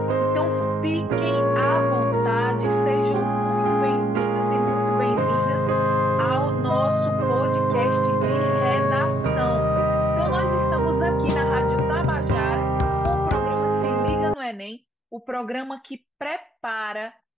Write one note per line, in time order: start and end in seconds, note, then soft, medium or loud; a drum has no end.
0.00 1.07 G#1 soft
0.00 1.06 G#2 soft
0.00 1.07 G#2 soft
0.00 1.07 D#3 soft
0.00 0.08 G#3 medium
0.00 0.09 C4 medium
0.00 1.07 C4 soft
0.00 0.10 D#4 medium
0.00 0.12 A#4 medium
0.00 1.12 A#4 medium
0.00 0.10 C5 medium
0.00 1.13 D#5 medium
0.08 0.57 G#3 medium
0.08 0.58 C4 medium
0.08 0.58 D#4 medium
0.08 0.58 C5 medium
0.08 0.85 C5 medium
0.60 1.08 G#3 medium
0.60 1.08 C4 medium
0.60 1.09 D#4 soft
0.60 1.09 C5 medium
1.10 5.14 A#1 soft
1.10 5.14 A#2 soft
1.10 1.59 G#3 medium
1.10 5.13 G#3 soft
1.10 5.13 C#4 medium
1.10 1.59 C#4 medium
1.10 1.60 F4 medium
1.10 1.60 A#4 medium
1.10 2.14 C#5 medium
1.60 2.09 G#3 medium
1.60 2.10 C#4 medium
1.60 2.10 F4 medium
1.60 2.10 A#4 medium
2.12 2.61 G#3 soft
2.12 2.61 C#4 medium
2.12 2.61 F4 soft
2.12 2.57 A#4 medium
2.12 2.61 A#4 medium
2.57 2.66 A#4 soft
2.63 3.11 G#3 medium
2.63 3.12 C#4 soft
2.63 3.12 F4 soft
2.63 3.13 G#4 medium
2.63 3.12 C#5 medium
3.14 3.62 G#3 medium
3.14 3.63 C#4 medium
3.14 3.63 F4 medium
3.14 4.12 G#4 medium
3.14 3.63 G5 medium
3.64 4.13 G#3 medium
3.64 4.13 C#4 medium
3.64 4.14 F4 medium
3.64 4.14 G5 medium
4.15 4.64 G#3 medium
4.15 4.64 C#4 medium
4.15 4.64 F4 medium
4.15 5.19 G#4 medium
4.15 4.65 A#4 medium
4.65 5.14 G#3 medium
4.65 5.15 C#4 soft
4.65 5.15 F4 medium
4.65 5.15 C#5 medium
5.16 9.20 G#1 soft
5.16 9.20 G#2 soft
5.16 9.21 G#2 medium
5.16 9.20 C3 medium
5.16 9.21 D#3 soft
5.16 5.65 G#3 medium
5.16 5.66 C4 medium
5.16 5.66 D#4 medium
5.16 5.69 C5 medium
5.16 5.66 C5 medium
5.66 6.16 G#3 medium
5.66 6.16 C4 medium
5.66 6.17 D#4 medium
5.66 6.17 G#4 medium
5.66 6.40 C5 medium
6.17 6.67 G#3 medium
6.17 6.67 C4 medium
6.17 6.67 D#4 soft
6.17 6.67 C5 medium
6.68 7.17 G#3 medium
6.68 7.18 C4 soft
6.68 7.18 D#4 soft
6.68 7.19 C5 medium
6.68 7.24 D#5 medium
7.18 7.68 G#3 medium
7.18 7.69 C4 medium
7.18 7.69 D#4 medium
7.18 7.69 C5 medium
7.22 7.73 C5 medium
7.70 8.19 G#3 medium
7.70 8.20 C4 medium
7.70 8.20 D#4 medium
7.70 8.20 C5 medium
8.21 8.71 C3 medium
8.21 8.70 G#3 medium
8.21 8.71 D#4 medium
8.21 9.21 C#5 medium
8.21 8.71 D#5 medium
8.73 9.22 C3 soft
8.73 9.22 G#3 medium
8.73 9.22 D#4 soft
8.73 9.23 D#5 medium
9.24 13.27 D#2 soft
9.24 13.28 D#2 soft
9.24 13.27 C3 soft
9.24 13.27 D#3 soft
9.24 9.73 G3 medium
9.24 13.27 G3 medium
9.24 9.73 C4 medium
9.24 9.73 D#4 medium
9.24 9.73 A#4 medium
9.24 10.31 D#5 medium
9.76 10.24 G3 medium
9.76 10.24 C4 medium
9.76 10.24 D#4 medium
9.76 10.25 G4 medium
10.26 10.74 G3 medium
10.26 10.75 C4 medium
10.26 10.75 D#4 medium
10.26 10.75 G4 medium
10.26 10.80 C5 medium
10.77 11.25 G3 medium
10.77 11.25 C4 soft
10.77 11.26 D#4 soft
10.77 11.26 A#4 medium
10.77 11.28 A#4 medium
11.27 11.76 G3 medium
11.27 11.76 C4 medium
11.27 11.76 D#4 soft
11.27 11.77 G4 medium
11.27 11.99 A#4 medium
11.27 snare soft
11.79 12.27 G3 medium
11.79 12.27 C4 medium
11.79 12.28 D#4 soft
11.79 12.28 A#4 medium
11.79 high tom medium
12.04 high tom soft
12.29 12.78 G3 medium
12.29 12.78 C4 medium
12.29 12.78 D#4 medium
12.29 13.35 G4 medium
12.29 12.79 C5 medium
12.29 mid tom medium
12.80 13.29 G3 medium
12.80 13.29 C4 soft
12.80 13.29 D#4 soft
12.80 13.30 A#4 medium
12.80 floor tom medium
13.05 floor tom medium
13.31 14.34 G#1 soft
13.31 14.34 G#2 soft
13.31 14.34 D#3 soft
13.31 13.80 G#3 medium
13.31 14.34 C4 medium
13.31 13.80 C4 medium
13.31 13.80 D#4 medium
13.31 13.83 G#4 medium
13.31 13.81 C5 medium
13.31 kick medium
13.31 floor tom medium
13.81 14.30 G#3 medium
13.81 14.31 C4 medium
13.81 14.31 D#4 medium
13.81 14.34 G#4 medium
13.81 14.31 C5 medium
14.08 floor tom soft